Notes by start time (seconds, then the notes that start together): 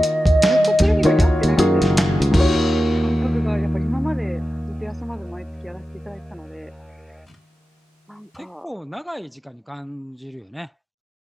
Already playing: D#3 A#3 F4 F#4 C#5 D#5
0.03 closed hi-hat
0.26 kick, closed hi-hat
0.42 snare, closed hi-hat
0.65 closed hi-hat
0.79 D#2, kick, snare, closed hi-hat
1.03 D#3 A#3 F4 F#4 C#5, closed hi-hat
1.19 kick, closed hi-hat
1.43 D#2, closed hi-hat
1.57 F#2 D#3 A#3 F4 F#4 G#4, closed hi-hat
1.82 F#1, snare, closed hi-hat
1.97 snare, closed hi-hat
2.20 C#2, closed hi-hat
2.31 D#2 D#3 A#3, kick, crash
2.36 F4 F#4
2.40 C#5